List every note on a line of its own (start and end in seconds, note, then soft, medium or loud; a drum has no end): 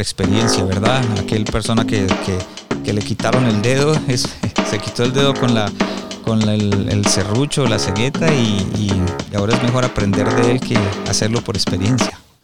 0.24 0.62 G#1 loud
0.24 kick loud
0.24 closed hi-hat medium
0.41 closed hi-hat medium
0.54 closed hi-hat medium
0.72 1.44 G1 medium
0.72 closed hi-hat soft
0.85 snare loud
0.85 snare medium
0.85 closed hi-hat medium
1.03 closed hi-hat soft
1.16 closed hi-hat medium
1.32 kick medium
1.32 closed hi-hat soft
1.46 kick loud
1.46 closed hi-hat loud
1.65 muted upright bass stroke soft
1.65 closed hi-hat medium
1.77 2.03 G#1 medium
1.77 kick medium
1.77 closed hi-hat medium
1.96 closed hi-hat medium
2.08 snare loud
2.08 snare medium
2.08 closed hi-hat medium
2.25 closed hi-hat soft
2.40 closed hi-hat medium
2.57 closed hi-hat medium
2.71 3.09 C#2 loud
2.71 kick loud
2.71 closed hi-hat medium
2.88 closed hi-hat medium
3.01 closed hi-hat medium
3.19 3.91 A#1 medium
3.19 closed hi-hat soft
3.32 snare loud
3.32 snare medium
3.32 closed hi-hat medium
3.50 closed hi-hat soft
3.64 closed hi-hat medium
3.79 kick medium
3.79 closed hi-hat soft
3.94 4.21 C#2 medium
3.94 kick medium
3.94 closed hi-hat loud
4.12 closed hi-hat medium
4.24 kick medium
4.24 closed hi-hat medium
4.43 kick medium
4.43 closed hi-hat medium
4.56 snare loud
4.56 snare medium
4.56 closed hi-hat medium
4.73 closed hi-hat soft
4.87 closed hi-hat medium
5.05 5.16 A1 medium
5.05 closed hi-hat medium
5.18 5.57 G#1 loud
5.18 kick loud
5.18 closed hi-hat medium
5.35 closed hi-hat medium
5.48 closed hi-hat medium
5.67 6.39 G1 medium
5.67 closed hi-hat soft
5.80 snare loud
5.80 snare medium
5.80 closed hi-hat medium
5.97 closed hi-hat soft
6.11 closed hi-hat medium
6.27 kick medium
6.27 closed hi-hat soft
6.41 kick medium
6.41 closed hi-hat loud
6.60 muted upright bass stroke soft
6.60 closed hi-hat medium
6.72 6.98 G#1 medium
6.72 kick medium
6.72 closed hi-hat medium
6.91 closed hi-hat medium
7.03 snare loud
7.03 snare medium
7.03 closed hi-hat medium
7.20 closed hi-hat soft
7.35 closed hi-hat medium
7.52 closed hi-hat medium
7.66 8.04 C#2 loud
7.66 kick loud
7.66 closed hi-hat medium
7.83 closed hi-hat medium
7.96 closed hi-hat medium
8.14 8.86 A#1 loud
8.14 closed hi-hat soft
8.27 snare loud
8.27 snare medium
8.27 closed hi-hat medium
8.45 closed hi-hat soft
8.59 closed hi-hat medium
8.74 kick medium
8.74 closed hi-hat soft
8.89 9.15 C#2 medium
8.89 kick medium
8.89 closed hi-hat loud
9.07 closed hi-hat medium
9.19 kick medium
9.19 closed hi-hat medium
9.38 kick medium
9.38 closed hi-hat medium
9.51 snare loud
9.51 snare medium
9.51 closed hi-hat medium
9.68 kick medium
9.68 closed hi-hat soft
9.83 snare soft
9.83 closed hi-hat medium
10.00 10.11 A1 medium
10.00 closed hi-hat medium
10.13 10.52 G#1 loud
10.13 kick loud
10.13 closed hi-hat medium
10.30 closed hi-hat medium
10.43 closed hi-hat medium
10.62 11.33 G1 medium
10.62 closed hi-hat soft
10.75 snare loud
10.75 snare medium
10.75 closed hi-hat medium
10.92 closed hi-hat soft
11.06 closed hi-hat medium
11.22 kick medium
11.22 closed hi-hat soft
11.36 kick medium
11.36 closed hi-hat loud
11.54 muted upright bass stroke soft
11.54 closed hi-hat medium
11.67 11.92 G#1 medium
11.67 kick medium
11.67 closed hi-hat medium
11.85 closed hi-hat medium
11.98 snare loud
11.98 snare medium
11.98 closed hi-hat medium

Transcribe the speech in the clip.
experiencia, ¿verdad? Aquel persona que, le quitaron el dedo, se quitó el dedo con la con el, serrucho, la cegueta y, y, ahora es mejor aprender de él que hacerlo por experiencia.